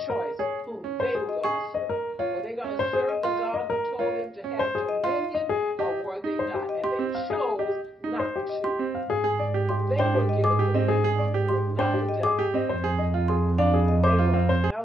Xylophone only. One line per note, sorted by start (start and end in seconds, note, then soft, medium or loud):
1.29 1.48 D#5 medium
1.44 1.63 C#6 medium
3.09 3.29 D#5 medium
3.23 3.43 C6 medium
4.89 5.08 D#5 medium
5.04 5.24 C6 medium
6.69 6.89 D#5 medium
6.84 7.03 C6 medium
8.49 8.69 D#5 soft
8.64 8.84 C6 medium
9.69 9.88 C6 medium
9.99 10.18 G5 medium
10.29 10.49 D#5 medium
10.44 10.63 D6 medium
11.49 11.68 C6 medium
11.79 11.98 G5 medium
12.09 12.28 D#5 medium
12.23 12.43 D6 medium
13.28 13.48 C6 medium
13.58 13.78 F5 medium
13.88 14.08 D#5 medium
14.04 14.23 D6 medium